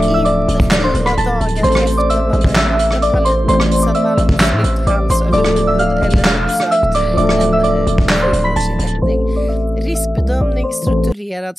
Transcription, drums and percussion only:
0.02 closed hi-hat medium
0.25 closed hi-hat medium
0.48 closed hi-hat medium
0.60 kick loud
0.71 snare loud
0.71 clap medium
0.71 closed hi-hat medium
0.94 closed hi-hat medium
1.06 cross-stick medium
1.17 closed hi-hat medium
1.41 closed hi-hat medium
1.48 closed hi-hat medium
1.56 closed hi-hat medium
1.64 closed hi-hat medium
1.71 cross-stick loud
1.71 closed hi-hat medium
1.79 closed hi-hat medium
1.87 closed hi-hat medium
2.10 closed hi-hat medium
2.33 closed hi-hat soft
2.41 kick loud
2.41 closed hi-hat medium
2.48 closed hi-hat medium
2.55 snare loud
2.55 clap medium
2.55 closed hi-hat medium
2.79 closed hi-hat medium
2.91 cross-stick medium
3.02 closed hi-hat medium
3.25 closed hi-hat medium
3.48 closed hi-hat medium
3.60 cross-stick loud
3.71 closed hi-hat medium
3.94 closed hi-hat medium
4.18 closed hi-hat medium
4.29 kick loud
4.40 snare loud
4.40 clap medium
4.40 closed hi-hat medium
4.64 closed hi-hat medium
4.87 closed hi-hat medium
5.10 closed hi-hat medium
5.33 closed hi-hat medium
5.44 cross-stick loud
5.56 closed hi-hat medium
5.79 closed hi-hat medium
6.02 closed hi-hat soft
6.10 kick loud
6.10 closed hi-hat medium
6.18 closed hi-hat medium
6.24 snare loud
6.24 clap medium
6.24 closed hi-hat medium
6.48 closed hi-hat medium
6.60 cross-stick medium
6.71 closed hi-hat medium
6.94 closed hi-hat medium
7.18 closed hi-hat medium
7.29 cross-stick loud
7.40 closed hi-hat medium
7.64 closed hi-hat medium
7.87 closed hi-hat medium
7.98 kick loud
7.98 closed hi-hat soft
8.09 snare loud
8.09 clap loud
8.09 closed hi-hat medium
8.33 closed hi-hat medium
8.56 closed hi-hat medium
8.79 closed hi-hat medium
8.87 closed hi-hat medium
8.94 closed hi-hat medium
9.02 closed hi-hat medium
9.10 closed hi-hat medium
9.18 closed hi-hat medium

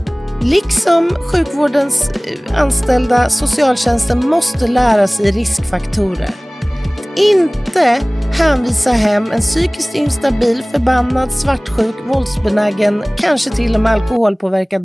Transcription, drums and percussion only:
0.07 kick loud
0.07 closed hi-hat medium
0.28 closed hi-hat soft
0.41 kick medium
0.41 closed hi-hat medium
0.63 closed hi-hat medium
0.75 snare loud
0.75 closed hi-hat medium
1.09 kick medium
1.09 closed hi-hat medium
1.32 kick medium
1.32 closed hi-hat medium
1.46 closed hi-hat loud
1.67 closed hi-hat soft
1.81 closed hi-hat medium
2.02 closed hi-hat soft
2.14 snare loud
2.14 closed hi-hat medium
2.36 closed hi-hat soft
2.48 closed hi-hat medium
2.70 closed hi-hat soft
2.83 closed hi-hat medium
3.04 closed hi-hat soft
3.17 kick loud
3.17 closed hi-hat medium
3.39 closed hi-hat medium
3.51 snare loud
3.51 closed hi-hat medium
3.85 kick medium
3.85 closed hi-hat medium
4.08 kick medium
4.08 closed hi-hat medium
4.22 closed hi-hat loud
4.43 closed hi-hat soft
4.54 kick medium
4.54 closed hi-hat medium
4.77 closed hi-hat soft
4.90 snare loud
4.90 closed hi-hat medium
5.12 closed hi-hat soft
5.24 kick loud
5.24 closed hi-hat medium
5.46 closed hi-hat soft
5.58 kick loud
5.58 closed hi-hat medium
5.80 closed hi-hat soft
5.93 kick loud
5.93 closed hi-hat medium
6.15 closed hi-hat medium
6.27 snare loud
6.27 closed hi-hat medium
6.62 kick medium
6.62 closed hi-hat medium
6.84 kick medium
6.84 closed hi-hat medium
6.98 closed hi-hat loud
7.19 closed hi-hat soft
7.32 closed hi-hat medium
7.53 closed hi-hat medium
7.66 snare loud
7.66 closed hi-hat medium
7.88 closed hi-hat soft
8.00 closed hi-hat medium
8.22 closed hi-hat soft
8.35 closed hi-hat loud
8.56 closed hi-hat soft
8.69 kick loud
8.69 closed hi-hat medium
8.91 closed hi-hat medium
9.03 snare loud
9.03 closed hi-hat medium
9.26 closed hi-hat soft
9.37 kick medium
9.37 closed hi-hat medium
9.60 kick medium
9.60 closed hi-hat medium
9.73 closed hi-hat loud
9.95 closed hi-hat soft
10.06 kick medium
10.06 closed hi-hat medium
10.29 closed hi-hat soft
10.42 snare loud
10.42 closed hi-hat medium
10.64 closed hi-hat soft
10.76 kick loud
10.76 snare soft
10.76 closed hi-hat medium
10.98 closed hi-hat soft
11.10 kick loud
11.10 closed hi-hat medium
11.32 closed hi-hat soft
11.45 kick medium
11.45 closed hi-hat medium
11.67 closed hi-hat medium
11.78 snare loud
11.78 closed hi-hat medium
12.13 kick medium
12.13 closed hi-hat medium
12.36 kick medium
12.36 closed hi-hat medium
12.49 closed hi-hat loud
12.71 closed hi-hat soft
12.84 closed hi-hat medium
13.05 closed hi-hat medium
13.17 snare loud
13.17 closed hi-hat medium
13.40 closed hi-hat soft
13.52 closed hi-hat medium
13.73 closed hi-hat soft
13.86 closed hi-hat loud
14.07 closed hi-hat soft

